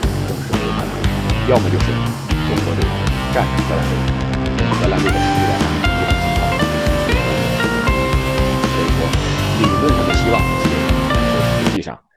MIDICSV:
0, 0, Header, 1, 7, 480
1, 0, Start_track
1, 0, Key_signature, -2, "minor"
1, 0, Tempo, 505051
1, 990, Time_signature, 4, 2, 24, 8
1, 11182, End_track
2, 0, Start_track
2, 0, Title_t, "Lead electric guitar"
2, 0, Program_c, 0, 29
2, 4821, Note_on_c, 0, 79, 97
2, 5278, Note_off_c, 0, 79, 0
2, 5550, Note_on_c, 0, 77, 105
2, 5770, Note_off_c, 0, 77, 0
2, 5781, Note_on_c, 0, 77, 115
2, 6194, Note_on_c, 0, 72, 73
2, 6219, Note_off_c, 0, 77, 0
2, 6263, Note_off_c, 0, 72, 0
2, 6266, Note_on_c, 0, 74, 101
2, 6734, Note_off_c, 0, 74, 0
2, 6737, Note_on_c, 0, 72, 93
2, 7221, Note_on_c, 0, 70, 85
2, 7244, Note_off_c, 0, 72, 0
2, 7478, Note_off_c, 0, 70, 0
2, 7478, Note_on_c, 0, 72, 102
2, 8399, Note_off_c, 0, 72, 0
2, 9159, Note_on_c, 0, 74, 101
2, 9597, Note_on_c, 0, 77, 107
2, 9650, Note_off_c, 0, 74, 0
2, 9828, Note_on_c, 0, 72, 103
2, 9862, Note_off_c, 0, 77, 0
2, 10547, Note_off_c, 0, 72, 0
2, 10551, Note_on_c, 0, 74, 75
2, 11014, Note_off_c, 0, 74, 0
2, 11182, End_track
3, 0, Start_track
3, 0, Title_t, "Overdriven electric guitar"
3, 0, Program_c, 1, 29
3, 44, Note_on_c, 1, 43, 72
3, 228, Note_off_c, 1, 43, 0
3, 517, Note_on_c, 1, 45, 105
3, 747, Note_off_c, 1, 45, 0
3, 758, Note_on_c, 1, 43, 64
3, 946, Note_off_c, 1, 43, 0
3, 990, Note_on_c, 1, 43, 102
3, 1224, Note_off_c, 1, 43, 0
3, 1244, Note_on_c, 1, 45, 88
3, 1465, Note_on_c, 1, 43, 76
3, 1472, Note_off_c, 1, 45, 0
3, 1661, Note_off_c, 1, 43, 0
3, 1711, Note_on_c, 1, 46, 90
3, 1946, Note_off_c, 1, 46, 0
3, 2186, Note_on_c, 1, 51, 90
3, 2424, Note_off_c, 1, 51, 0
3, 2434, Note_on_c, 1, 43, 69
3, 2628, Note_off_c, 1, 43, 0
3, 2671, Note_on_c, 1, 43, 94
3, 2908, Note_off_c, 1, 43, 0
3, 2920, Note_on_c, 1, 48, 94
3, 4351, Note_off_c, 1, 48, 0
3, 4354, Note_on_c, 1, 46, 98
3, 4591, Note_off_c, 1, 46, 0
3, 4604, Note_on_c, 1, 50, 81
3, 4836, Note_off_c, 1, 50, 0
3, 4838, Note_on_c, 1, 43, 77
3, 4847, Note_on_c, 1, 50, 91
3, 4861, Note_on_c, 1, 55, 102
3, 5546, Note_off_c, 1, 43, 0
3, 5551, Note_off_c, 1, 50, 0
3, 5558, Note_off_c, 1, 55, 0
3, 5566, Note_on_c, 1, 41, 84
3, 5576, Note_on_c, 1, 48, 98
3, 5584, Note_on_c, 1, 53, 96
3, 6267, Note_off_c, 1, 41, 0
3, 6275, Note_off_c, 1, 48, 0
3, 6279, Note_off_c, 1, 53, 0
3, 6279, Note_on_c, 1, 41, 78
3, 6296, Note_on_c, 1, 48, 85
3, 6306, Note_on_c, 1, 53, 83
3, 6746, Note_off_c, 1, 41, 0
3, 6754, Note_off_c, 1, 48, 0
3, 6757, Note_off_c, 1, 53, 0
3, 6759, Note_on_c, 1, 46, 89
3, 6768, Note_on_c, 1, 53, 92
3, 6776, Note_on_c, 1, 58, 96
3, 7465, Note_off_c, 1, 46, 0
3, 7469, Note_off_c, 1, 53, 0
3, 7472, Note_on_c, 1, 48, 79
3, 7473, Note_off_c, 1, 58, 0
3, 7491, Note_on_c, 1, 55, 96
3, 7499, Note_on_c, 1, 60, 83
3, 8180, Note_off_c, 1, 48, 0
3, 8190, Note_off_c, 1, 55, 0
3, 8193, Note_off_c, 1, 60, 0
3, 8202, Note_on_c, 1, 48, 79
3, 8210, Note_on_c, 1, 55, 82
3, 8223, Note_on_c, 1, 60, 90
3, 8664, Note_off_c, 1, 48, 0
3, 8668, Note_off_c, 1, 55, 0
3, 8670, Note_on_c, 1, 43, 82
3, 8675, Note_off_c, 1, 60, 0
3, 8686, Note_on_c, 1, 50, 96
3, 8688, Note_on_c, 1, 55, 101
3, 9377, Note_off_c, 1, 43, 0
3, 9385, Note_off_c, 1, 50, 0
3, 9385, Note_on_c, 1, 41, 87
3, 9386, Note_off_c, 1, 55, 0
3, 9397, Note_on_c, 1, 48, 92
3, 9406, Note_on_c, 1, 53, 104
3, 10093, Note_off_c, 1, 41, 0
3, 10098, Note_off_c, 1, 48, 0
3, 10103, Note_off_c, 1, 53, 0
3, 10106, Note_on_c, 1, 41, 83
3, 10117, Note_on_c, 1, 48, 97
3, 10126, Note_on_c, 1, 53, 81
3, 10573, Note_off_c, 1, 41, 0
3, 10578, Note_off_c, 1, 48, 0
3, 10583, Note_off_c, 1, 53, 0
3, 10592, Note_on_c, 1, 46, 94
3, 10604, Note_on_c, 1, 53, 97
3, 10616, Note_on_c, 1, 58, 102
3, 11182, Note_off_c, 1, 46, 0
3, 11182, Note_off_c, 1, 53, 0
3, 11182, Note_off_c, 1, 58, 0
3, 11182, End_track
4, 0, Start_track
4, 0, Title_t, "Picked electric bass"
4, 0, Program_c, 2, 34
4, 24, Note_on_c, 2, 31, 73
4, 249, Note_off_c, 2, 31, 0
4, 496, Note_on_c, 2, 33, 94
4, 726, Note_off_c, 2, 33, 0
4, 742, Note_on_c, 2, 31, 83
4, 970, Note_off_c, 2, 31, 0
4, 989, Note_on_c, 2, 31, 98
4, 1214, Note_off_c, 2, 31, 0
4, 1230, Note_on_c, 2, 33, 99
4, 1455, Note_off_c, 2, 33, 0
4, 1463, Note_on_c, 2, 31, 74
4, 1691, Note_off_c, 2, 31, 0
4, 1710, Note_on_c, 2, 34, 87
4, 1936, Note_off_c, 2, 34, 0
4, 2191, Note_on_c, 2, 39, 88
4, 2417, Note_off_c, 2, 39, 0
4, 2437, Note_on_c, 2, 31, 75
4, 2661, Note_off_c, 2, 31, 0
4, 2670, Note_on_c, 2, 31, 97
4, 2897, Note_off_c, 2, 31, 0
4, 2917, Note_on_c, 2, 36, 100
4, 4323, Note_off_c, 2, 36, 0
4, 4353, Note_on_c, 2, 34, 92
4, 4581, Note_off_c, 2, 34, 0
4, 4595, Note_on_c, 2, 38, 90
4, 4822, Note_off_c, 2, 38, 0
4, 4839, Note_on_c, 2, 31, 101
4, 4986, Note_off_c, 2, 31, 0
4, 5092, Note_on_c, 2, 31, 86
4, 5235, Note_off_c, 2, 31, 0
4, 5324, Note_on_c, 2, 39, 85
4, 5470, Note_off_c, 2, 39, 0
4, 5556, Note_on_c, 2, 29, 85
4, 5704, Note_off_c, 2, 29, 0
4, 5802, Note_on_c, 2, 29, 86
4, 5948, Note_off_c, 2, 29, 0
4, 6043, Note_on_c, 2, 29, 90
4, 6189, Note_off_c, 2, 29, 0
4, 6281, Note_on_c, 2, 39, 93
4, 6427, Note_off_c, 2, 39, 0
4, 6517, Note_on_c, 2, 39, 95
4, 6664, Note_off_c, 2, 39, 0
4, 6762, Note_on_c, 2, 34, 105
4, 6908, Note_off_c, 2, 34, 0
4, 7004, Note_on_c, 2, 34, 94
4, 7149, Note_off_c, 2, 34, 0
4, 7241, Note_on_c, 2, 34, 79
4, 7387, Note_off_c, 2, 34, 0
4, 7487, Note_on_c, 2, 36, 92
4, 7631, Note_off_c, 2, 36, 0
4, 7724, Note_on_c, 2, 36, 94
4, 7868, Note_off_c, 2, 36, 0
4, 7960, Note_on_c, 2, 36, 93
4, 8105, Note_off_c, 2, 36, 0
4, 8201, Note_on_c, 2, 36, 95
4, 8346, Note_off_c, 2, 36, 0
4, 8436, Note_on_c, 2, 30, 92
4, 8582, Note_off_c, 2, 30, 0
4, 8682, Note_on_c, 2, 31, 101
4, 8826, Note_off_c, 2, 31, 0
4, 8906, Note_on_c, 2, 31, 93
4, 9055, Note_off_c, 2, 31, 0
4, 9155, Note_on_c, 2, 28, 82
4, 9301, Note_off_c, 2, 28, 0
4, 9394, Note_on_c, 2, 29, 100
4, 9540, Note_off_c, 2, 29, 0
4, 9636, Note_on_c, 2, 29, 91
4, 9781, Note_off_c, 2, 29, 0
4, 9872, Note_on_c, 2, 29, 102
4, 10018, Note_off_c, 2, 29, 0
4, 10108, Note_on_c, 2, 39, 89
4, 10255, Note_off_c, 2, 39, 0
4, 10349, Note_on_c, 2, 39, 104
4, 10495, Note_off_c, 2, 39, 0
4, 10592, Note_on_c, 2, 34, 105
4, 10737, Note_off_c, 2, 34, 0
4, 10815, Note_on_c, 2, 34, 99
4, 10965, Note_off_c, 2, 34, 0
4, 11063, Note_on_c, 2, 34, 77
4, 11182, Note_off_c, 2, 34, 0
4, 11182, End_track
5, 0, Start_track
5, 0, Title_t, "Muted overdriven electric guitar strokes"
5, 1955, Note_on_c, 9, 29, 55
5, 2050, Note_off_c, 9, 29, 0
5, 11182, End_track
6, 0, Start_track
6, 0, Title_t, "Muted picked electric bass strokes"
6, 1944, Note_on_c, 9, 29, 39
6, 2039, Note_off_c, 9, 29, 0
6, 11182, End_track
7, 0, Start_track
7, 0, Title_t, "Drums"
7, 29, Note_on_c, 9, 36, 96
7, 30, Note_on_c, 9, 46, 75
7, 124, Note_off_c, 9, 36, 0
7, 125, Note_off_c, 9, 46, 0
7, 269, Note_on_c, 9, 46, 56
7, 364, Note_off_c, 9, 46, 0
7, 503, Note_on_c, 9, 46, 65
7, 514, Note_on_c, 9, 38, 94
7, 598, Note_off_c, 9, 46, 0
7, 609, Note_off_c, 9, 38, 0
7, 752, Note_on_c, 9, 46, 56
7, 847, Note_off_c, 9, 46, 0
7, 990, Note_on_c, 9, 36, 94
7, 997, Note_on_c, 9, 46, 64
7, 1085, Note_off_c, 9, 36, 0
7, 1092, Note_off_c, 9, 46, 0
7, 1233, Note_on_c, 9, 36, 107
7, 1239, Note_on_c, 9, 46, 52
7, 1328, Note_off_c, 9, 36, 0
7, 1334, Note_off_c, 9, 46, 0
7, 1476, Note_on_c, 9, 46, 66
7, 1486, Note_on_c, 9, 38, 98
7, 1571, Note_off_c, 9, 46, 0
7, 1581, Note_off_c, 9, 38, 0
7, 1715, Note_on_c, 9, 36, 100
7, 1720, Note_on_c, 9, 46, 46
7, 1730, Note_on_c, 9, 38, 32
7, 1810, Note_off_c, 9, 36, 0
7, 1815, Note_off_c, 9, 46, 0
7, 1825, Note_off_c, 9, 38, 0
7, 1960, Note_on_c, 9, 46, 68
7, 2055, Note_off_c, 9, 46, 0
7, 2195, Note_on_c, 9, 36, 105
7, 2199, Note_on_c, 9, 46, 49
7, 2290, Note_off_c, 9, 36, 0
7, 2294, Note_off_c, 9, 46, 0
7, 2438, Note_on_c, 9, 46, 59
7, 2448, Note_on_c, 9, 38, 105
7, 2533, Note_off_c, 9, 46, 0
7, 2543, Note_off_c, 9, 38, 0
7, 2678, Note_on_c, 9, 46, 59
7, 2679, Note_on_c, 9, 36, 108
7, 2773, Note_off_c, 9, 46, 0
7, 2774, Note_off_c, 9, 36, 0
7, 2919, Note_on_c, 9, 36, 98
7, 2919, Note_on_c, 9, 46, 71
7, 3014, Note_off_c, 9, 36, 0
7, 3014, Note_off_c, 9, 46, 0
7, 3162, Note_on_c, 9, 46, 57
7, 3257, Note_off_c, 9, 46, 0
7, 3397, Note_on_c, 9, 46, 71
7, 3408, Note_on_c, 9, 38, 97
7, 3492, Note_off_c, 9, 46, 0
7, 3503, Note_off_c, 9, 38, 0
7, 3635, Note_on_c, 9, 46, 57
7, 3645, Note_on_c, 9, 38, 33
7, 3730, Note_off_c, 9, 46, 0
7, 3740, Note_off_c, 9, 38, 0
7, 3878, Note_on_c, 9, 36, 61
7, 3973, Note_off_c, 9, 36, 0
7, 3999, Note_on_c, 9, 36, 55
7, 4094, Note_off_c, 9, 36, 0
7, 4120, Note_on_c, 9, 36, 68
7, 4215, Note_off_c, 9, 36, 0
7, 4238, Note_on_c, 9, 36, 64
7, 4333, Note_off_c, 9, 36, 0
7, 4360, Note_on_c, 9, 36, 72
7, 4455, Note_off_c, 9, 36, 0
7, 4488, Note_on_c, 9, 38, 82
7, 4583, Note_off_c, 9, 38, 0
7, 4599, Note_on_c, 9, 36, 95
7, 4694, Note_off_c, 9, 36, 0
7, 4728, Note_on_c, 9, 38, 81
7, 4823, Note_off_c, 9, 38, 0
7, 4835, Note_on_c, 9, 49, 110
7, 4840, Note_on_c, 9, 36, 107
7, 4930, Note_off_c, 9, 49, 0
7, 4935, Note_off_c, 9, 36, 0
7, 5083, Note_on_c, 9, 46, 59
7, 5178, Note_off_c, 9, 46, 0
7, 5318, Note_on_c, 9, 46, 76
7, 5329, Note_on_c, 9, 38, 105
7, 5413, Note_off_c, 9, 46, 0
7, 5424, Note_off_c, 9, 38, 0
7, 5555, Note_on_c, 9, 46, 64
7, 5561, Note_on_c, 9, 36, 88
7, 5650, Note_off_c, 9, 46, 0
7, 5656, Note_off_c, 9, 36, 0
7, 5800, Note_on_c, 9, 46, 76
7, 5802, Note_on_c, 9, 36, 115
7, 5896, Note_off_c, 9, 46, 0
7, 5898, Note_off_c, 9, 36, 0
7, 6041, Note_on_c, 9, 46, 63
7, 6043, Note_on_c, 9, 36, 93
7, 6136, Note_off_c, 9, 46, 0
7, 6139, Note_off_c, 9, 36, 0
7, 6284, Note_on_c, 9, 46, 82
7, 6295, Note_on_c, 9, 38, 98
7, 6379, Note_off_c, 9, 46, 0
7, 6390, Note_off_c, 9, 38, 0
7, 6416, Note_on_c, 9, 38, 36
7, 6511, Note_off_c, 9, 38, 0
7, 6525, Note_on_c, 9, 36, 100
7, 6527, Note_on_c, 9, 46, 67
7, 6620, Note_off_c, 9, 36, 0
7, 6622, Note_off_c, 9, 46, 0
7, 6767, Note_on_c, 9, 36, 107
7, 6772, Note_on_c, 9, 46, 82
7, 6862, Note_off_c, 9, 36, 0
7, 6867, Note_off_c, 9, 46, 0
7, 7008, Note_on_c, 9, 46, 72
7, 7103, Note_off_c, 9, 46, 0
7, 7250, Note_on_c, 9, 46, 89
7, 7260, Note_on_c, 9, 38, 104
7, 7345, Note_off_c, 9, 46, 0
7, 7355, Note_off_c, 9, 38, 0
7, 7487, Note_on_c, 9, 36, 94
7, 7492, Note_on_c, 9, 46, 64
7, 7582, Note_off_c, 9, 36, 0
7, 7587, Note_off_c, 9, 46, 0
7, 7726, Note_on_c, 9, 36, 121
7, 7728, Note_on_c, 9, 46, 85
7, 7821, Note_off_c, 9, 36, 0
7, 7823, Note_off_c, 9, 46, 0
7, 7964, Note_on_c, 9, 36, 93
7, 7965, Note_on_c, 9, 46, 74
7, 8059, Note_off_c, 9, 36, 0
7, 8060, Note_off_c, 9, 46, 0
7, 8198, Note_on_c, 9, 46, 78
7, 8209, Note_on_c, 9, 38, 102
7, 8293, Note_off_c, 9, 46, 0
7, 8304, Note_off_c, 9, 38, 0
7, 8333, Note_on_c, 9, 38, 35
7, 8429, Note_off_c, 9, 38, 0
7, 8442, Note_on_c, 9, 36, 99
7, 8446, Note_on_c, 9, 46, 73
7, 8538, Note_off_c, 9, 36, 0
7, 8541, Note_off_c, 9, 46, 0
7, 8680, Note_on_c, 9, 57, 103
7, 8681, Note_on_c, 9, 36, 105
7, 8775, Note_off_c, 9, 57, 0
7, 8776, Note_off_c, 9, 36, 0
7, 8918, Note_on_c, 9, 46, 65
7, 9013, Note_off_c, 9, 46, 0
7, 9156, Note_on_c, 9, 46, 74
7, 9167, Note_on_c, 9, 38, 101
7, 9251, Note_off_c, 9, 46, 0
7, 9262, Note_off_c, 9, 38, 0
7, 9397, Note_on_c, 9, 36, 89
7, 9403, Note_on_c, 9, 46, 64
7, 9492, Note_off_c, 9, 36, 0
7, 9498, Note_off_c, 9, 46, 0
7, 9634, Note_on_c, 9, 46, 79
7, 9635, Note_on_c, 9, 36, 124
7, 9729, Note_off_c, 9, 46, 0
7, 9730, Note_off_c, 9, 36, 0
7, 9874, Note_on_c, 9, 36, 85
7, 9876, Note_on_c, 9, 46, 67
7, 9969, Note_off_c, 9, 36, 0
7, 9971, Note_off_c, 9, 46, 0
7, 10111, Note_on_c, 9, 46, 70
7, 10122, Note_on_c, 9, 38, 111
7, 10206, Note_off_c, 9, 46, 0
7, 10217, Note_off_c, 9, 38, 0
7, 10241, Note_on_c, 9, 38, 37
7, 10336, Note_off_c, 9, 38, 0
7, 10346, Note_on_c, 9, 46, 65
7, 10352, Note_on_c, 9, 36, 101
7, 10441, Note_off_c, 9, 46, 0
7, 10447, Note_off_c, 9, 36, 0
7, 10593, Note_on_c, 9, 36, 113
7, 10594, Note_on_c, 9, 46, 81
7, 10688, Note_off_c, 9, 36, 0
7, 10689, Note_off_c, 9, 46, 0
7, 10835, Note_on_c, 9, 46, 67
7, 10930, Note_off_c, 9, 46, 0
7, 11076, Note_on_c, 9, 46, 82
7, 11086, Note_on_c, 9, 38, 112
7, 11171, Note_off_c, 9, 46, 0
7, 11181, Note_off_c, 9, 38, 0
7, 11182, End_track
0, 0, End_of_file